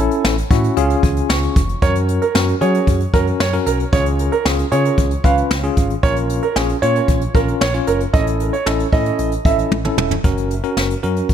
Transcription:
Already playing: C#4 E4 A4
0.11 closed hi-hat
0.24 A1, snare
0.38 closed hi-hat
0.51 A2 C#4 E4 F#4 E5, kick, closed hi-hat
0.64 closed hi-hat
0.77 C#2 C#4 F4 G#4 F5, closed hi-hat
0.90 closed hi-hat
1.03 C#2 G#5, kick, closed hi-hat
1.17 closed hi-hat
1.29 C#2 C#6, snare
1.43 closed hi-hat
1.56 F1, kick, closed hi-hat
1.69 closed hi-hat
1.82 F#2 C#4 F#4 A#4 C#5, kick, closed hi-hat
1.95 closed hi-hat
2.09 closed hi-hat
2.22 A#4, closed hi-hat
2.35 F#2 C#4 F#4 A#4, snare
2.48 closed hi-hat
2.61 F#3 C#4 F#4 G#4 C#5, closed hi-hat
2.75 closed hi-hat
2.87 F#2, kick, closed hi-hat
3.00 closed hi-hat
3.14 F#2 C#4 F#4 A#4, kick, closed hi-hat
3.27 closed hi-hat
3.40 F#2 C#5, snare
3.53 C#4 F#4 A#4, closed hi-hat
3.66 B1 A#4, closed hi-hat
3.80 closed hi-hat
3.93 C#2 C#4 F4 G#4 C#5, kick, closed hi-hat
4.06 closed hi-hat
4.19 closed hi-hat
4.32 A#4, closed hi-hat
4.45 C#2 C#4 F4 G#4, snare
4.59 closed hi-hat
4.72 C#3 C#4 F4 G#4 C#5, closed hi-hat
4.85 closed hi-hat
4.98 C#2, kick, closed hi-hat
5.11 closed hi-hat
5.24 C#2 C#4 F4 B4 F5, kick, closed hi-hat
5.38 closed hi-hat
5.51 C#2, snare
5.64 C#4 F4 G#4, closed hi-hat
5.77 G#1, kick, closed hi-hat
5.90 closed hi-hat
6.03 A#1 C#4 F4 A#4 C#5, kick, closed hi-hat
6.16 closed hi-hat
6.30 closed hi-hat
6.43 A#4, closed hi-hat
6.56 A#1 C#4 F4 G#4, snare
6.69 closed hi-hat
6.82 A#2 C#4 F4 C#5, closed hi-hat
6.96 closed hi-hat
7.08 A#1, kick, closed hi-hat
7.21 closed hi-hat
7.35 A#1 C#4 F4 A#4, kick, closed hi-hat
7.48 closed hi-hat
7.61 A#1 C#5, snare
7.74 C#4 F4 C#5, closed hi-hat
7.87 F#1 A#4, closed hi-hat
8.01 closed hi-hat
8.13 A1 C#4 E4 A4 D#5, kick, closed hi-hat
8.27 closed hi-hat
8.40 closed hi-hat
8.53 C#5, closed hi-hat
8.66 A1 C#4 E4 A4, snare
8.80 closed hi-hat
8.93 A2 C#4 E4 A4 D#5, kick, open hi-hat
9.06 closed hi-hat
9.19 A1, closed hi-hat
9.32 closed hi-hat
9.45 A1 C#4 E4 A4 E5, kick, closed hi-hat
9.59 closed hi-hat
9.72 A1, high tom
9.85 C#4 E4 A4, mid tom
9.98 E1, mid tom
10.11 floor tom
10.24 F#1 C#4 F#4 A#4, kick, closed hi-hat
10.38 closed hi-hat
10.51 closed hi-hat
10.64 C#4 F#4 A#4, closed hi-hat
10.77 F#1, snare
10.90 closed hi-hat
11.03 F#2 C#4 F#4 A#4, closed hi-hat
11.17 closed hi-hat
11.29 F#1, kick, closed hi-hat

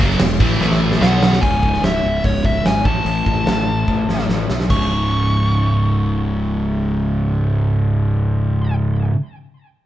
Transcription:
0.00 F#1 F#2 C#3 F#3
0.10 snare
0.20 E1 E2 B2, snare, crash
0.39 A1 A2 E3 A3, kick, crash
0.59 A1 A2 E3 A3, snare
0.72 snare
0.92 snare
1.01 B1 B2 F#3 B3 F#5, snare
1.23 snare
1.33 snare
1.41 C#1 C#2 G#2 C#3 G#5, kick, open hi-hat
1.63 kick
1.74 snare
1.83 C#1 E5, snare, open hi-hat
2.04 C#1
2.24 C#1 C#5, kick, open hi-hat
2.45 E5, kick
2.65 G#1 G#5, snare, open hi-hat
2.84 A1 A2 E3 A3 A5, kick
3.05 A1, open hi-hat
3.26 A1, kick
3.47 A1, snare, open hi-hat
3.88 A1, kick
4.08 A1, snare
4.19 snare
4.29 A1, snare
4.50 B1, snare
4.60 snare
4.69 C#1 C#2 G#2 C#3 C#6, kick, crash

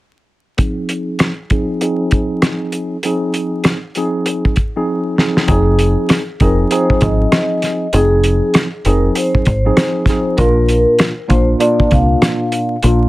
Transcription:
0.58 F3 C4 D#4 G#4, kick, closed hi-hat
0.89 closed hi-hat
1.19 cross-stick, snare, closed hi-hat
1.50 F3 C4 D#4 G#4, kick, closed hi-hat
1.81 F3 C4 D#4 G#4, closed hi-hat
2.11 kick, closed hi-hat
2.42 cross-stick, snare, closed hi-hat
2.72 closed hi-hat
3.03 F3 C4 D#4 G#4, closed hi-hat
3.34 closed hi-hat
3.64 cross-stick, snare, closed hi-hat
3.95 F3 C4 D#4 G#4, closed hi-hat
4.26 closed hi-hat
4.45 kick
4.56 kick, closed hi-hat
4.76 F3 C4 D#4 G#4
5.18 F3 C4 D#4 G#4, snare
5.37 snare
5.47 F1 F3 C4 D#4 G#4, kick, closed hi-hat
5.79 closed hi-hat
6.09 cross-stick, snare, closed hi-hat
6.40 F1 F3 C4 D#4 G#4 A#4, kick, closed hi-hat
6.71 F3 C4 D#4 G#4 C5, closed hi-hat
6.90 muted fingered electric bass stroke, kick
7.01 G#1 D#5, kick, closed hi-hat
7.32 cross-stick, snare, closed hi-hat
7.62 snare, closed hi-hat
7.93 F1 F3 C4 D#4 G#4, closed hi-hat
8.24 closed hi-hat
8.54 cross-stick, snare, closed hi-hat
8.85 F1 F3 C4 D#4 G#4 A#4, closed hi-hat
9.15 C5, closed hi-hat
9.35 muted fingered electric bass stroke, kick
9.45 G#1 C5, kick, closed hi-hat
9.65 F3 C4 D#4 G#4
9.77 cross-stick, snare, closed hi-hat
10.06 F3 C4 D#4 G#4, kick, snare, closed hi-hat
10.37 A#1 A#2 A#3 D4 F4 A#4, kick, closed hi-hat
10.69 closed hi-hat
10.99 cross-stick, snare, closed hi-hat
11.28 A#1 A#2 A#3 D4 F4 C5, kick, closed hi-hat
11.59 A#2 A#3 D4 F4 D5, closed hi-hat
11.80 muted fingered electric bass stroke, kick
11.91 C2 F5, kick, closed hi-hat
12.22 cross-stick, snare, closed hi-hat
12.52 closed hi-hat
12.83 A#1 A#2 A#3 D4 F4, closed hi-hat

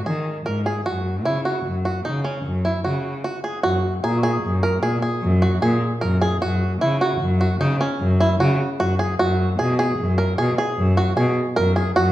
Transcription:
0.06 D#3 G#4
0.45 G#2 A#4
0.66 G#4
0.85 F#2 F#4
1.25 C#3 E4
1.45 F#4
1.66 F#2
1.85 F#4
2.05 C#3 D#4
2.24 C#4
2.45 F#2
2.65 E4
2.84 C#3 F#4
3.24 F#4
3.44 G#4
3.63 F#2 F#4
4.03 A#2 G#4 A#5
4.18 C#6
4.23 G#4
4.33 D#6
4.43 F#2
4.63 A#4
4.83 A#2 G#4
5.02 G#4
5.22 F#2
5.42 F#4
5.62 A#2 G#4
6.01 F#2 A#4
6.21 G#4
6.42 F#2 F#4
6.81 C#3 E4
7.01 F#4
7.21 F#2
7.41 F#4
7.60 C#3 D#4
7.81 C#4
8.00 F#2
8.20 E4
8.40 C#3 F#4
8.80 F#2 F#4
8.99 G#4
9.19 F#2 F#4
9.59 B2 G#4
9.79 G#4
9.98 F#2
10.18 A#4
10.38 B2 G#4
10.58 G#4
10.77 F#2
10.97 F#4
11.17 B2 G#4
11.56 F#2 A#4
11.76 G#4
11.96 F#2 F#4

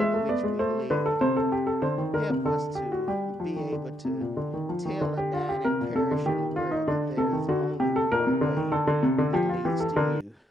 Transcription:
0.00 G#3 E5
0.14 A3
0.29 B3 D5
0.44 G#3
0.59 A3 C5
0.90 D3 B4
1.06 A4
1.21 C3 C5
1.37 A4
1.52 G4
1.67 A4
1.82 D3 C5
1.98 D#3
2.14 D3 A#4
2.30 C3
2.45 D3 A4
2.75 G4
2.92 F#4
3.08 G3 G4
3.40 F3
3.56 D#3
3.72 D3
4.05 C3
4.21 A#2
4.37 D3
4.54 D#3
4.69 F3
4.85 D#3
5.01 D3
5.17 G4
5.34 F4
5.49 G4
5.64 C3 A#4
5.81 A#2
5.95 C3 A4
6.11 D3
6.26 D#3 G4
6.56 F4
6.71 D#4
6.88 D3 D4
7.17 C3 A4
7.33 D#3
7.48 D3 F#4
7.80 C3 G4
7.96 A4
8.12 A#2 A#4
8.27 C3
8.41 D3
8.57 D#3
8.72 D3 A4
8.87 D3
9.03 C3
9.18 D3
9.33 F3 G4
9.49 F4
9.65 E3 G4
9.80 A4
9.96 D3 A#4

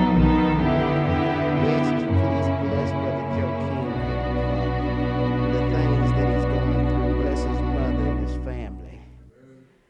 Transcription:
Already playing: F#3 B3 D#4 A4
0.15 B1 D#3 B3 D#4 A4
0.59 E2 D3 B3 E4 G4
1.05 E2 B3 E4 G4
1.55 E2 B3 E4 G4
2.08 F#2 C#3 A#3 C#4 E4
2.66 F#2 A#3 C#4 E4
3.30 F#2 A#3 C#4 E4
3.90 B1 B2 B3 D4 F#4

